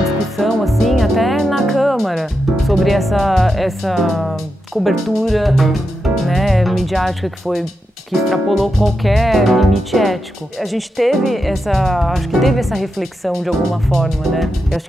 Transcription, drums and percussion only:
0.20 closed hi-hat soft
0.38 closed hi-hat soft
0.50 closed hi-hat soft
0.80 closed hi-hat soft
0.98 closed hi-hat soft
1.09 closed hi-hat soft
1.39 closed hi-hat soft
1.57 closed hi-hat soft
1.69 closed hi-hat soft
1.99 closed hi-hat soft
2.17 closed hi-hat soft
2.28 closed hi-hat soft
2.59 closed hi-hat soft
2.77 closed hi-hat soft
2.89 closed hi-hat soft
3.19 closed hi-hat soft
3.36 closed hi-hat soft
3.49 closed hi-hat soft
3.79 closed hi-hat soft
3.97 closed hi-hat soft
4.09 closed hi-hat soft
4.38 closed hi-hat soft
4.67 closed hi-hat soft
4.97 closed hi-hat soft
5.15 closed hi-hat soft
5.27 closed hi-hat soft
5.58 closed hi-hat soft
5.76 closed hi-hat soft
5.88 closed hi-hat soft
6.17 closed hi-hat soft
6.35 closed hi-hat soft
6.47 closed hi-hat soft
6.77 closed hi-hat soft
6.95 closed hi-hat soft
7.07 closed hi-hat soft
7.37 closed hi-hat soft
7.55 closed hi-hat soft
7.67 closed hi-hat soft
7.97 closed hi-hat soft
8.14 closed hi-hat soft
8.27 closed hi-hat soft
8.57 closed hi-hat soft
8.75 closed hi-hat soft
8.86 closed hi-hat soft
9.16 closed hi-hat soft
9.33 closed hi-hat soft
9.46 closed hi-hat soft
9.75 closed hi-hat soft
9.93 closed hi-hat soft
10.05 closed hi-hat soft
10.35 closed hi-hat soft
10.53 closed hi-hat soft
10.65 closed hi-hat soft
10.95 closed hi-hat soft
11.13 closed hi-hat soft
11.25 closed hi-hat soft
11.55 closed hi-hat soft
11.74 closed hi-hat soft
11.85 closed hi-hat soft
12.16 closed hi-hat soft
12.34 closed hi-hat soft
12.45 closed hi-hat soft
12.75 closed hi-hat soft
12.93 closed hi-hat soft
13.05 closed hi-hat soft
13.34 closed hi-hat soft
13.52 closed hi-hat soft
13.65 closed hi-hat soft
13.94 closed hi-hat soft
14.11 closed hi-hat soft
14.24 closed hi-hat soft
14.54 closed hi-hat soft
14.71 closed hi-hat soft

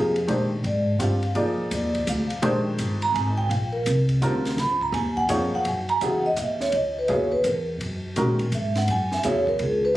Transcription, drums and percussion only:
0.16 ride soft
0.28 ride medium
0.64 ride soft
1.00 hi-hat pedal soft
1.00 ride medium
1.23 ride soft
1.35 ride medium
1.71 hi-hat pedal medium
1.71 ride medium
1.95 kick soft
1.95 ride soft
2.07 hi-hat pedal medium
2.07 ride medium
2.30 ride soft
2.42 ride medium
2.78 hi-hat pedal medium
2.78 ride medium
3.02 ride soft
3.15 ride medium
3.39 kick medium
3.51 ride medium
3.86 hi-hat pedal medium
3.86 ride medium
4.09 ride soft
4.22 hi-hat pedal medium
4.22 ride medium
4.45 snare soft
4.45 ride soft
4.58 snare soft
4.58 ride medium
4.81 kick medium
4.94 ride medium
5.17 kick medium
5.29 hi-hat pedal soft
5.29 ride medium
5.65 ride medium
5.89 ride soft
6.01 hi-hat pedal medium
6.01 ride medium
6.36 hi-hat pedal medium
6.36 ride medium
6.60 snare soft
6.72 ride medium
7.08 ride medium
7.32 kick soft
7.44 hi-hat pedal medium
7.44 ride medium
7.81 ride medium
8.16 hi-hat pedal soft
8.16 ride medium
8.39 ride soft
8.52 hi-hat pedal medium
8.52 ride medium
8.75 snare soft
8.75 ride soft
8.88 ride medium
9.12 snare soft
9.23 hi-hat pedal medium
9.23 ride medium
9.47 kick medium
9.59 ride medium

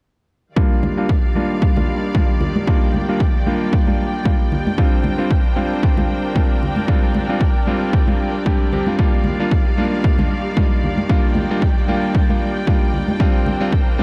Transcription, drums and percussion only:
0.57 kick loud
0.83 high conga medium
0.83 low conga medium
1.09 kick medium
1.36 high conga medium
1.62 kick loud
1.76 high conga medium
1.76 low conga medium
2.15 kick medium
2.15 high conga medium
2.41 low conga medium
2.56 high conga medium
2.67 kick loud
2.94 high conga medium
2.94 low conga medium
3.20 kick medium
3.47 high conga medium
3.73 kick loud
3.87 high conga medium
4.25 kick loud
4.25 high conga medium
4.52 low conga medium
4.67 high conga medium
4.78 kick loud
5.04 high conga medium
5.04 low conga medium
5.31 kick loud
5.57 high conga medium
5.83 kick loud
5.97 high conga loud
5.97 low conga medium
6.36 kick loud
6.36 high conga medium
6.63 low conga medium
6.76 high conga medium
6.88 kick loud
7.14 high conga medium
7.14 low conga medium
7.41 kick loud
7.67 high conga medium
7.93 kick loud
8.08 high conga medium
8.46 kick loud
8.46 high conga medium
8.72 low conga medium
8.87 high conga medium
8.99 kick loud
9.24 high conga medium
9.24 low conga medium
9.51 kick medium
9.78 high conga medium
10.04 kick loud
10.19 high conga medium
10.19 low conga medium
10.57 kick medium
10.57 high conga medium
10.84 low conga medium
10.98 high conga medium
11.10 kick loud
11.35 high conga medium
11.35 low conga medium
11.62 kick medium
11.89 high conga medium
12.15 kick loud
12.30 high conga medium
12.67 kick medium
12.67 high conga medium
12.94 low conga medium
13.08 high conga medium
13.20 kick loud
13.46 high conga medium
13.46 low conga medium
13.72 kick medium
13.99 high conga medium

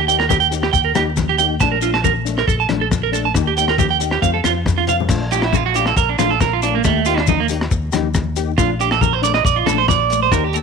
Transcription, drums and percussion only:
0.09 closed hi-hat soft
0.09 shekere medium
0.20 cross-stick medium
0.30 kick medium
0.30 high conga medium
0.30 shekere medium
0.52 closed hi-hat soft
0.52 muted conga soft
0.52 shekere medium
0.63 cross-stick medium
0.74 kick medium
0.74 muted conga soft
0.74 shekere medium
0.95 cross-stick medium
0.95 closed hi-hat soft
0.95 muted conga soft
0.95 high conga medium
0.95 shekere medium
1.17 kick medium
1.17 cross-stick medium
1.17 high conga medium
1.17 shekere medium
1.39 closed hi-hat soft
1.39 shekere medium
1.60 kick medium
1.60 cross-stick medium
1.60 muted conga soft
1.60 shekere medium
1.82 closed hi-hat soft
1.82 shekere medium
1.94 cross-stick medium
2.04 kick medium
2.04 high conga medium
2.04 shekere loud
2.26 closed hi-hat soft
2.26 muted conga soft
2.26 shekere medium
2.38 cross-stick medium
2.48 kick medium
2.48 muted conga soft
2.48 shekere loud
2.69 cross-stick medium
2.69 closed hi-hat soft
2.69 muted conga soft
2.69 high conga medium
2.91 kick medium
2.91 cross-stick medium
2.91 high conga medium
2.91 shekere medium
3.13 closed hi-hat soft
3.13 shekere medium
3.34 kick medium
3.34 cross-stick medium
3.34 shekere medium
3.57 closed hi-hat medium
3.57 shekere medium
3.68 cross-stick medium
3.78 kick medium
3.78 high conga medium
3.78 low conga medium
3.78 shekere loud
4.00 closed hi-hat soft
4.00 muted conga soft
4.00 shekere medium
4.11 cross-stick medium
4.22 kick medium
4.22 shekere medium
4.44 cross-stick medium
4.44 closed hi-hat soft
4.44 muted conga soft
4.44 high conga medium
4.44 shekere medium
4.66 kick medium
4.66 cross-stick medium
4.66 high conga medium
4.66 shekere medium
4.79 high conga soft
4.87 closed hi-hat soft
4.87 low conga medium
4.87 shekere medium
5.00 low conga medium
5.09 kick medium
5.09 cross-stick medium
5.09 crash medium
5.09 shekere medium
5.31 closed hi-hat soft
5.31 shekere medium
5.42 cross-stick medium
5.53 kick medium
5.53 high conga medium
5.53 shekere medium
5.74 closed hi-hat soft
5.74 muted conga soft
5.74 shekere medium
5.86 cross-stick medium
5.97 kick medium
5.97 muted conga soft
5.97 shekere medium
6.19 cross-stick medium
6.19 closed hi-hat soft
6.19 muted conga soft
6.19 high conga medium
6.19 shekere medium
6.41 kick medium
6.41 cross-stick medium
6.41 high conga medium
6.41 shekere medium
6.62 closed hi-hat medium
6.62 shekere medium
6.84 kick medium
6.84 cross-stick medium
6.84 shekere medium
7.05 closed hi-hat soft
7.05 shekere medium
7.18 cross-stick medium
7.27 kick medium
7.27 high conga medium
7.27 shekere medium
7.49 closed hi-hat medium
7.49 muted conga soft
7.49 shekere medium
7.61 cross-stick medium
7.71 kick medium
7.71 muted conga soft
7.71 shekere medium
7.92 cross-stick medium
7.92 closed hi-hat medium
7.92 muted conga soft
7.92 high conga medium
7.92 shekere medium
8.14 kick medium
8.14 cross-stick medium
8.14 high conga medium
8.14 shekere medium
8.36 closed hi-hat soft
8.36 shekere medium
8.58 kick medium
8.58 cross-stick medium
8.58 shekere medium
8.80 closed hi-hat soft
8.80 shekere medium
8.91 cross-stick medium
9.01 kick medium
9.01 high conga medium
9.01 shekere loud
9.23 closed hi-hat soft
9.23 muted conga soft
9.23 shekere medium
9.34 cross-stick medium
9.45 kick medium
9.45 muted conga soft
9.45 shekere loud
9.66 cross-stick medium
9.66 closed hi-hat soft
9.66 muted conga soft
9.66 high conga medium
9.66 shekere medium
9.88 kick medium
9.88 cross-stick medium
9.88 high conga medium
9.88 shekere medium
10.10 closed hi-hat soft
10.10 shekere medium
10.32 kick medium
10.32 cross-stick medium
10.32 shekere medium
10.53 closed hi-hat soft
10.53 shekere medium

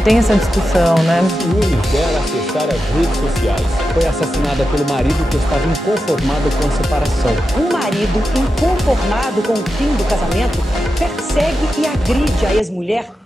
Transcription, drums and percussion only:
0.10 kick loud
0.10 closed hi-hat medium
0.10 ride medium
0.42 kick medium
0.42 cross-stick medium
0.53 closed hi-hat medium
0.53 ride soft
0.75 cross-stick medium
0.75 open hi-hat medium
0.86 closed hi-hat medium
0.97 snare loud
0.97 closed hi-hat medium
0.97 ride medium
1.29 closed hi-hat medium
1.40 closed hi-hat medium
1.40 high tom medium
1.40 ride soft
1.51 kick medium
1.51 high tom medium
1.62 kick loud
1.62 open hi-hat loud
1.73 mid tom medium
1.84 kick loud
1.84 closed hi-hat medium
1.84 crash medium
1.84 ride medium
2.16 cross-stick medium
2.27 closed hi-hat medium
2.27 ride soft
2.49 cross-stick medium
2.49 closed hi-hat medium
2.60 closed hi-hat medium
2.71 cross-stick medium
2.71 snare loud
2.71 closed hi-hat medium
2.71 ride medium
3.03 closed hi-hat medium
3.14 closed hi-hat medium
3.14 ride soft
3.36 kick loud
3.36 open hi-hat loud
3.58 kick loud
3.58 closed hi-hat medium
3.58 ride medium
3.90 kick medium
3.90 cross-stick medium
4.01 closed hi-hat medium
4.01 ride soft
4.23 cross-stick medium
4.23 closed hi-hat medium
4.34 closed hi-hat medium
4.45 snare loud
4.45 closed hi-hat medium
4.45 ride medium
4.77 closed hi-hat medium
4.88 closed hi-hat medium
4.88 ride soft
4.99 kick medium
5.10 kick loud
5.10 open hi-hat loud
5.31 kick loud
5.31 closed hi-hat medium
5.31 ride medium
5.64 cross-stick medium
5.75 closed hi-hat medium
5.75 ride soft
5.97 cross-stick medium
5.97 closed hi-hat medium
6.08 closed hi-hat medium
6.18 cross-stick medium
6.18 snare loud
6.18 closed hi-hat medium
6.18 ride medium
6.51 closed hi-hat medium
6.62 closed hi-hat medium
6.62 ride soft
6.84 kick loud
6.84 open hi-hat medium
7.05 kick loud
7.05 closed hi-hat medium
7.05 ride medium
7.38 kick medium
7.38 cross-stick medium
7.49 closed hi-hat medium
7.49 ride soft
7.71 cross-stick medium
7.71 closed hi-hat medium
7.82 closed hi-hat medium
7.92 snare loud
7.92 closed hi-hat medium
7.92 ride medium
8.25 closed hi-hat medium
8.36 closed hi-hat medium
8.36 ride soft
8.47 kick medium
8.57 kick loud
8.57 open hi-hat medium
8.79 kick loud
8.79 closed hi-hat medium
8.79 ride medium
9.12 cross-stick medium
9.23 closed hi-hat medium
9.23 ride soft
9.45 cross-stick medium
9.45 closed hi-hat medium
9.55 closed hi-hat medium
9.66 cross-stick medium
9.66 snare loud
9.66 closed hi-hat medium
9.66 ride medium
9.99 closed hi-hat medium
10.10 closed hi-hat medium
10.10 ride soft
10.31 kick loud
10.31 open hi-hat medium
10.53 kick loud
10.53 closed hi-hat medium
10.53 ride medium
10.86 kick medium
10.86 cross-stick medium
10.97 closed hi-hat medium
10.97 ride soft
11.18 cross-stick medium
11.18 closed hi-hat medium
11.29 closed hi-hat medium
11.40 snare loud
11.40 closed hi-hat medium
11.40 ride medium
11.73 closed hi-hat medium
11.84 closed hi-hat medium
11.84 ride soft
11.95 kick medium
12.05 kick loud
12.05 open hi-hat loud
12.27 kick loud
12.27 closed hi-hat medium
12.27 ride medium

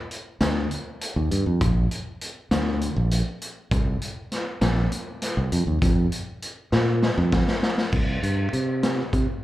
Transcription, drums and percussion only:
0.11 closed hi-hat soft
0.41 snare medium
0.41 closed hi-hat medium
0.71 closed hi-hat medium
1.01 closed hi-hat medium
1.31 closed hi-hat medium
1.61 kick loud
1.61 closed hi-hat medium
1.91 closed hi-hat medium
2.21 closed hi-hat medium
2.51 snare loud
2.51 closed hi-hat medium
2.81 closed hi-hat medium
3.11 closed hi-hat medium
3.42 closed hi-hat medium
3.71 kick loud
3.71 closed hi-hat medium
4.02 closed hi-hat medium
4.32 snare soft
4.32 closed hi-hat medium
4.61 snare loud
4.61 closed hi-hat medium
4.92 closed hi-hat medium
5.22 snare soft
5.22 closed hi-hat medium
5.52 closed hi-hat medium
5.82 kick loud
5.82 closed hi-hat medium
6.12 closed hi-hat medium
6.42 closed hi-hat medium
6.72 snare medium
7.02 snare medium
7.32 kick medium
7.32 snare medium
7.48 snare medium
7.63 snare medium
7.78 snare medium
7.93 kick loud
7.93 crash medium
8.23 closed hi-hat medium
8.53 closed hi-hat medium
8.83 snare medium
8.83 closed hi-hat medium
9.13 kick medium
9.13 closed hi-hat medium

